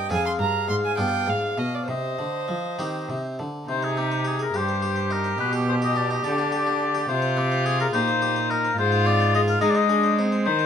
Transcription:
0.00 0.11 D#5 medium
0.00 0.11 G5 medium
0.10 0.36 F2 soft
0.10 0.38 F2 medium
0.10 0.36 C4 soft
0.10 0.94 F4 soft
0.10 0.95 G#4 soft
0.10 1.86 F5 medium
0.10 0.25 G#5 medium
0.26 0.32 C6 medium
0.39 0.66 G2 medium
0.39 0.66 G2 soft
0.39 0.68 A#5 medium
0.68 0.95 G#2 soft
0.68 0.96 G#2 medium
0.68 0.75 C6 medium
0.85 0.97 G#5 medium
0.97 1.25 G2 soft
0.97 1.26 G2 medium
0.97 1.25 B3 soft
0.97 1.25 D4 soft
0.97 1.85 F4 soft
0.97 1.31 G5 medium
1.27 1.54 G#2 soft
1.27 1.56 G#2 medium
1.27 1.60 F5 medium
1.58 1.86 B2 medium
1.58 1.85 B2 soft
1.58 1.76 D#5 medium
1.75 1.87 D5 medium
1.87 2.16 C3 soft
1.87 2.17 C3 medium
1.87 3.35 C5 medium
1.87 3.22 D#5 medium
2.19 2.47 D3 soft
2.19 2.46 D3 soft
2.48 2.76 F3 soft
2.48 2.77 F3 soft
2.79 3.07 D#3 medium
2.79 3.06 D#3 soft
2.79 3.43 C4 soft
2.79 3.43 D#4 soft
2.79 3.44 G4 soft
3.09 3.37 C3 medium
3.09 3.36 C3 soft
3.39 3.66 D3 soft
3.39 3.67 D3 soft
3.67 4.51 C3 soft
3.67 4.51 C3 medium
3.67 4.50 D#4 medium
3.67 3.86 C5 medium
3.83 4.00 G#4 medium
3.83 3.98 C5 soft
3.97 4.12 C4 soft
3.97 4.28 G4 medium
4.12 4.27 C5 soft
4.25 4.40 G4 soft
4.25 4.41 G#4 medium
4.39 4.54 G#4 soft
4.39 4.58 A#4 medium
4.54 5.36 G2 medium
4.54 5.38 G2 medium
4.54 4.70 G4 soft
4.54 7.07 G4 medium
4.54 5.14 C5 medium
4.69 4.84 C5 soft
4.82 4.98 G4 soft
4.96 5.12 C5 soft
5.10 5.26 D#4 soft
5.10 5.39 A#4 medium
5.24 5.39 C5 soft
5.38 6.21 B2 soft
5.38 6.24 B2 medium
5.38 5.53 B4 medium
5.53 5.69 G4 soft
5.68 5.75 C5 medium
5.82 5.97 G4 soft
5.82 5.99 D#5 medium
5.96 6.11 D4 soft
5.96 6.10 D5 medium
6.11 6.25 D#4 soft
6.11 6.26 D#5 medium
6.24 7.05 D3 medium
6.24 7.08 D3 medium
6.24 6.40 G4 soft
6.24 7.08 D5 loud
6.38 6.54 D4 soft
6.52 6.68 G4 soft
6.67 6.82 D4 soft
6.95 7.09 G4 medium
7.09 7.89 C3 medium
7.09 7.92 C3 medium
7.09 7.96 F4 medium
7.09 7.40 C5 medium
7.22 7.38 C5 medium
7.37 7.52 C4 soft
7.37 7.67 G4 medium
7.52 7.66 C5 soft
7.65 7.81 G4 soft
7.65 7.80 G#4 loud
7.80 7.94 G#4 soft
7.80 7.87 A#4 medium
7.93 8.74 A#2 medium
7.93 8.76 A#2 medium
7.93 8.76 D#4 medium
7.93 8.08 G4 medium
7.93 8.52 C5 loud
8.08 8.23 C5 soft
8.22 8.37 G4 medium
8.36 8.51 C5 medium
8.51 8.65 D#4 soft
8.51 8.78 A#4 medium
8.65 8.78 C5 medium
8.76 9.60 G#2 medium
8.76 9.59 G#2 medium
8.76 9.63 F4 loud
8.76 9.08 C5 loud
8.92 9.07 C5 medium
9.06 9.21 C4 medium
9.06 9.35 D5 loud
9.20 9.35 C5 medium
9.35 9.49 G#4 medium
9.35 9.41 D#5 loud
9.48 9.62 A#4 soft
9.48 9.60 F5 medium
9.61 10.42 G#3 medium
9.61 10.48 G#3 medium
9.61 9.88 D#4 medium
9.61 9.76 G#4 medium
9.61 9.71 D#5 loud
9.70 9.77 D5 medium
9.75 9.90 C5 medium
9.75 10.22 D#5 loud
9.89 10.20 D4 medium
9.89 10.04 G#4 medium
10.04 10.19 C5 medium
10.19 10.48 C4 medium
10.19 10.33 D#4 medium
10.32 10.46 C5 medium
10.45 10.66 D#3 medium
10.45 10.66 D#4 loud
10.45 10.66 C5 loud
10.59 10.66 C5 medium

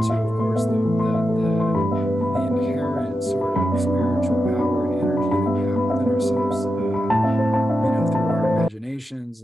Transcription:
0.00 1.71 A2 soft
0.00 0.17 C6 medium
0.09 0.33 A3 soft
0.09 0.33 E5 soft
0.25 0.48 A4 soft
0.39 0.63 A3 soft
0.39 0.63 C6 soft
0.56 0.70 B3 soft
0.56 0.79 E5 soft
0.69 0.93 A3 soft
0.69 0.93 A4 soft
0.85 1.09 E3 soft
1.00 1.23 C6 soft
1.14 1.38 E5 soft
1.29 1.54 A4 soft
1.43 1.68 E3 soft
1.60 1.75 C6 soft
1.75 3.52 G2 soft
1.75 1.99 B5 medium
1.91 2.15 B3 soft
1.91 2.15 E5 soft
2.06 2.30 B4 soft
2.21 2.45 B3 soft
2.21 2.45 B5 soft
2.35 2.50 C4 soft
2.35 2.60 E5 soft
2.51 2.75 B3 soft
2.51 2.75 B4 soft
2.66 2.90 G3 soft
2.82 3.06 B5 soft
2.97 3.20 E5 soft
3.11 3.35 B4 soft
3.26 3.50 G3 soft
3.41 3.54 B5 soft
3.56 5.28 F#2 soft
3.56 3.80 B5 medium
3.72 3.96 B3 soft
3.72 3.96 D5 soft
3.87 4.11 D4 soft
3.87 4.11 B4 soft
4.01 4.25 B3 soft
4.01 4.25 B5 soft
4.16 4.31 C4 soft
4.16 4.40 D5 soft
4.30 4.54 B3 soft
4.30 4.54 B4 soft
4.45 4.68 F#3 soft
4.59 4.82 D4 soft
4.59 4.82 B5 soft
4.74 4.97 D5 soft
4.88 5.12 B4 soft
5.02 5.26 F#3 soft
5.02 5.26 D4 soft
5.17 5.30 B5 soft
5.31 7.04 G2 medium
5.31 5.55 B5 medium
5.46 5.70 B3 soft
5.46 5.70 E5 soft
5.62 5.85 B4 soft
5.76 6.00 B3 soft
5.76 6.00 B5 soft
5.90 6.05 C4 soft
5.90 6.14 E5 soft
6.06 6.29 B3 soft
6.06 6.29 B4 soft
6.21 6.44 G3 soft
6.37 6.59 B5 soft
6.50 6.74 E5 soft
6.64 6.88 B4 soft
6.79 7.03 G3 medium
6.94 7.09 B5 soft
7.10 8.68 A2 medium
7.10 7.33 A5 medium
7.24 7.47 C4 soft
7.24 7.47 E5 soft
7.39 7.63 C5 soft
7.53 7.77 C4 soft
7.53 7.77 A5 medium
7.69 7.84 D4 soft
7.69 7.93 E5 medium
7.83 8.07 C4 soft
7.83 8.07 C5 medium
7.99 8.22 E3 medium
8.15 8.38 A5 medium
8.29 8.52 E5 medium
8.44 8.67 C5 medium
8.58 8.68 E3 medium

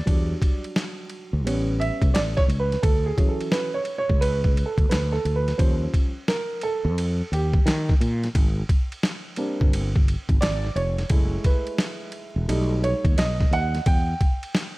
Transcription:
0.00 0.61 D5 medium
0.06 0.34 E2 medium
0.06 1.41 F#3 medium
0.06 1.41 G3 soft
0.06 1.41 D4 medium
0.06 kick loud
0.06 ride medium
0.42 kick medium
0.42 ride medium
0.64 ride soft
0.76 snare loud
0.76 hi-hat pedal soft
0.76 ride medium
1.10 ride soft
1.33 1.45 D2 medium
1.45 1.89 A1 loud
1.45 2.45 G3 medium
1.45 2.45 B3 medium
1.45 2.45 C#4 medium
1.45 ride medium
1.80 2.15 E5 medium
1.80 ride medium
2.02 2.14 C#2 medium
2.02 kick medium
2.02 ride soft
2.14 2.41 A1 medium
2.14 2.19 D5 loud
2.14 snare loud
2.14 hi-hat pedal medium
2.14 ride medium
2.37 2.42 C#5 loud
2.37 kick medium
2.37 snare soft
2.48 2.75 C#2 medium
2.48 ride soft
2.60 2.81 B4 medium
2.72 snare soft
2.72 ride soft
2.83 3.10 D2 medium
2.83 3.07 A4 medium
2.83 kick loud
2.83 ride medium
3.06 3.30 G#4 medium
3.17 3.67 E3 medium
3.17 3.68 F#3 medium
3.17 3.68 C#4 medium
3.17 kick medium
3.17 ride medium
3.29 3.53 A4 medium
3.41 ride soft
3.52 3.76 B4 medium
3.52 snare loud
3.52 hi-hat pedal soft
3.52 ride medium
3.74 3.97 C#5 medium
3.85 ride soft
3.98 4.22 C#5 medium
4.09 4.63 C#2 loud
4.09 kick medium
4.21 4.68 B4 loud
4.21 ride medium
4.44 kick medium
4.57 ride medium
4.66 4.90 A4 medium
4.77 4.87 D2 medium
4.77 kick medium
4.77 ride soft
4.89 5.17 D2 loud
4.89 5.13 B4 medium
4.89 snare loud
4.89 hi-hat pedal medium
4.89 ride medium
5.12 5.36 A4 medium
5.12 snare soft
5.25 5.51 D2 medium
5.25 ride medium
5.36 5.60 B4 medium
5.48 snare soft
5.48 ride soft
5.57 5.86 D#2 loud
5.57 6.08 F3 soft
5.57 6.08 G3 soft
5.57 6.09 C#4 medium
5.57 5.91 C5 medium
5.57 kick loud
5.57 ride medium
5.94 kick medium
5.94 ride medium
6.28 6.64 A#4 medium
6.28 snare loud
6.28 hi-hat pedal medium
6.28 ride medium
6.61 7.34 A4 loud
6.61 ride medium
6.85 7.21 F2 loud
6.98 ride medium
7.32 7.58 D#2 medium
7.32 7.97 G4 medium
7.32 ride medium
7.53 kick medium
7.66 7.92 D#3 loud
7.66 snare loud
7.66 hi-hat pedal medium
7.66 ride medium
7.89 kick medium
7.89 snare soft
8.00 8.27 A#2 medium
8.00 ride medium
8.23 snare soft
8.23 ride soft
8.35 8.62 G#1 loud
8.35 kick loud
8.35 ride medium
8.69 kick medium
8.69 ride medium
8.92 ride soft
9.03 snare loud
9.03 hi-hat pedal medium
9.03 ride medium
9.36 9.88 G3 medium
9.36 9.88 A#3 medium
9.36 9.88 C4 medium
9.36 9.88 D4 medium
9.36 ride medium
9.61 10.14 G1 medium
9.61 kick medium
9.73 ride medium
9.96 kick medium
10.08 ride medium
10.29 10.39 G#1 medium
10.29 kick medium
10.29 ride soft
10.41 10.68 G#1 medium
10.41 10.77 D5 loud
10.41 snare loud
10.41 hi-hat pedal medium
10.41 ride medium
10.65 snare soft
10.76 11.03 F1 medium
10.76 11.47 C#5 loud
10.76 ride medium
10.98 snare soft
10.98 ride soft
11.10 11.37 F#1 medium
11.10 12.44 G#3 medium
11.10 12.45 A3 medium
11.10 12.45 E4 medium
11.10 kick loud
11.10 ride medium
11.44 12.11 B4 medium
11.44 kick medium
11.44 ride medium
11.67 ride soft
11.78 snare loud
11.78 hi-hat pedal medium
11.78 ride medium
12.12 ride medium
12.36 12.46 E1 loud
12.48 12.93 B1 medium
12.48 13.83 G3 medium
12.48 13.83 A3 medium
12.48 13.83 D#4 medium
12.48 ride medium
12.84 13.19 C#5 medium
12.84 ride medium
13.04 13.14 D#2 medium
13.04 kick medium
13.04 ride soft
13.17 13.44 B1 medium
13.17 13.53 D#5 medium
13.17 snare loud
13.17 hi-hat pedal medium
13.17 ride medium
13.40 kick medium
13.40 snare soft
13.51 13.78 D#2 medium
13.51 13.88 F#5 loud
13.51 ride soft
13.75 snare soft
13.75 ride soft
13.86 14.13 E2 medium
13.86 14.78 G5 loud
13.86 kick loud
13.86 ride medium
14.21 kick medium
14.21 ride medium
14.43 ride soft
14.55 snare loud
14.55 hi-hat pedal medium
14.55 ride medium

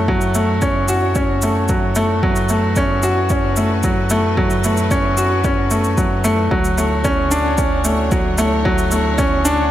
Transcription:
0.00 6.49 F#2 medium
0.00 0.08 F#3 medium
0.00 6.47 F#3 medium
0.00 0.35 A3 medium
0.00 0.62 C#4 medium
0.00 0.88 F#4 medium
0.00 9.70 F#4 medium
0.00 6.47 A4 medium
0.00 2.19 C#5 medium
0.08 0.34 F#3 medium
0.08 kick medium
0.21 shaker soft
0.34 0.50 A3 medium
0.34 shaker soft
0.62 0.87 C#4 medium
0.62 kick medium
0.62 shaker soft
0.88 1.14 F#4 medium
0.88 shaker medium
1.15 1.41 C#4 medium
1.15 kick medium
1.15 shaker soft
1.42 1.68 A3 medium
1.42 shaker medium
1.68 1.95 F#3 medium
1.68 kick medium
1.68 shaker soft
1.95 2.11 A3 medium
1.95 shaker medium
2.23 2.48 F#3 medium
2.23 6.47 B4 medium
2.23 kick medium
2.36 shaker soft
2.49 2.65 A3 medium
2.49 shaker soft
2.76 3.02 C#4 medium
2.76 kick medium
2.76 shaker soft
3.03 3.29 F#4 medium
3.03 shaker soft
3.29 3.56 C#4 medium
3.29 kick medium
3.29 shaker soft
3.56 3.82 A3 medium
3.56 shaker medium
3.83 4.09 F#3 medium
3.83 kick medium
3.83 shaker soft
4.10 4.26 A3 medium
4.10 shaker medium
4.37 4.63 F#3 medium
4.37 kick medium
4.50 shaker soft
4.64 4.79 A3 medium
4.64 shaker soft
4.77 shaker soft
4.91 5.16 C#4 medium
4.91 kick medium
4.91 shaker soft
5.17 5.43 F#4 medium
5.17 shaker medium
5.44 5.70 C#4 medium
5.44 kick loud
5.44 shaker soft
5.70 5.96 A3 medium
5.70 shaker medium
5.84 shaker soft
5.97 6.23 F#3 medium
5.97 kick medium
5.97 shaker soft
6.24 6.40 A3 medium
6.24 shaker medium
6.51 9.70 D2 medium
6.51 9.70 D3 medium
6.51 6.77 F#3 medium
6.51 9.70 C#5 medium
6.51 kick medium
6.64 shaker soft
6.78 6.93 A3 medium
6.78 shaker soft
7.04 7.30 C#4 medium
7.04 kick medium
7.04 shaker soft
7.31 7.57 D4 medium
7.31 shaker medium
7.58 7.84 C#4 medium
7.58 kick loud
7.58 shaker soft
7.84 8.10 A3 medium
7.84 shaker medium
8.11 8.37 F#3 medium
8.11 kick medium
8.11 shaker soft
8.38 8.54 A3 medium
8.38 shaker medium
8.65 8.91 F#3 medium
8.65 kick loud
8.78 shaker soft
8.91 9.07 A3 medium
8.91 shaker soft
9.18 9.44 C#4 medium
9.18 kick medium
9.18 shaker soft
9.45 9.70 D4 medium
9.45 shaker medium

